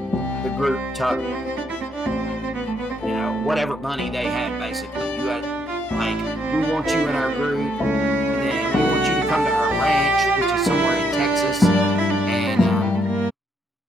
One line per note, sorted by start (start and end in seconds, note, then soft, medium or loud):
0.00 0.13 C2 soft
0.00 0.14 G2 soft
0.00 0.06 G3 soft
0.00 0.15 C4 soft
0.00 0.14 E4 soft
0.00 0.10 G4 soft
0.00 0.14 G4 soft
0.11 2.03 C2 soft
0.11 0.60 G3 medium
0.11 0.60 G4 medium
0.59 1.08 C4 medium
0.59 1.08 C5 soft
1.08 1.14 C4 medium
1.08 2.03 C4 soft
1.08 2.03 E4 soft
1.08 2.03 G4 soft
1.08 1.13 C5 medium
1.20 1.36 B3 medium
1.20 1.34 B4 soft
1.32 1.45 C4 medium
1.32 1.44 C5 soft
1.45 1.51 C4 medium
1.45 1.57 C5 soft
1.57 1.62 D4 medium
1.57 1.63 D5 medium
1.70 1.75 E4 soft
1.70 1.82 E5 soft
1.81 1.86 C4 soft
1.81 1.87 C5 soft
1.94 2.07 D4 medium
1.94 2.08 D5 soft
2.06 3.94 A1 soft
2.06 2.42 C4 medium
2.06 2.42 C5 medium
2.42 2.54 C4 medium
2.42 2.48 C5 soft
2.54 2.59 B3 medium
2.54 2.66 B4 soft
2.67 2.78 A3 soft
2.67 2.72 A4 soft
2.78 2.83 B3 medium
2.78 2.91 B4 medium
2.89 2.95 C4 medium
2.89 3.01 C5 soft
3.02 3.50 A3 medium
3.02 3.95 C4 soft
3.02 3.95 E4 soft
3.02 3.49 A4 soft
3.02 3.95 A4 soft
3.98 5.87 B1 soft
3.98 4.06 B3 medium
3.98 4.06 B4 medium
4.22 4.49 D4 medium
4.22 4.32 D5 medium
4.47 4.70 B3 medium
4.47 4.72 B4 soft
4.70 4.78 C4 medium
4.70 4.95 C5 medium
4.95 5.03 D4 medium
4.95 5.88 D4 soft
4.95 5.88 G4 soft
4.95 5.18 D5 medium
5.18 5.43 D4 medium
5.18 5.26 D5 medium
5.43 5.67 D4 medium
5.43 5.51 D5 soft
5.67 5.76 F4 medium
5.67 5.91 F5 soft
5.89 7.76 A1 medium
5.89 6.28 E4 medium
5.89 6.24 E5 medium
6.24 6.38 D4 medium
6.24 6.37 D5 medium
6.38 6.64 C4 medium
6.38 6.61 C5 soft
6.62 6.85 D4 medium
6.62 6.70 D5 medium
6.85 7.76 C4 soft
6.85 7.76 E4 soft
6.85 7.09 E4 medium
6.85 7.76 A4 soft
6.85 7.09 E5 medium
7.09 7.35 C4 medium
7.09 7.33 C5 medium
7.32 7.56 B3 medium
7.32 7.56 B4 medium
7.56 7.80 A3 medium
7.56 7.81 A4 medium
7.80 8.73 C#2 medium
7.80 8.71 A3 soft
7.80 8.52 C#4 medium
7.80 8.71 E4 soft
7.80 8.72 A4 soft
7.80 8.52 C#5 medium
8.51 8.74 E4 medium
8.51 8.75 E5 medium
8.74 9.67 C2 soft
8.74 9.66 A3 soft
8.74 9.67 D4 soft
8.74 9.23 F#4 medium
8.74 9.67 A4 soft
8.74 9.23 F#5 medium
9.22 9.30 A4 medium
9.22 9.70 A5 medium
9.29 9.37 G4 medium
9.36 9.73 A4 medium
9.70 11.59 A#1 medium
9.70 10.43 G4 medium
9.70 10.41 G5 medium
10.41 10.66 F4 medium
10.41 10.50 F5 medium
10.66 11.59 G3 soft
10.66 11.59 D4 soft
10.66 11.13 E4 medium
10.66 11.59 A#4 soft
10.66 11.15 E5 medium
11.13 11.62 D4 medium
11.13 11.61 D5 medium
11.62 12.56 G2 medium
11.62 12.55 G3 soft
11.62 12.00 D4 medium
11.62 12.55 D4 soft
11.62 12.55 A#4 soft
11.62 11.97 D5 medium
11.98 12.12 E4 medium
11.98 12.12 E5 medium
12.10 12.48 D4 medium
12.10 12.49 D5 medium
12.46 12.60 C4 medium
12.46 12.58 C5 medium
12.58 13.31 G2 medium
12.58 13.31 G3 soft
12.58 12.73 A#3 medium
12.58 13.31 E4 soft
12.58 12.69 A#4 medium
12.58 13.31 A#4 soft
12.70 12.82 A3 medium
12.70 12.83 A4 medium
12.82 12.87 G3 medium
12.82 12.97 G4 medium
12.95 13.00 A3 medium
12.95 13.05 A4 soft
13.05 13.31 A#3 medium
13.05 13.31 A#4 medium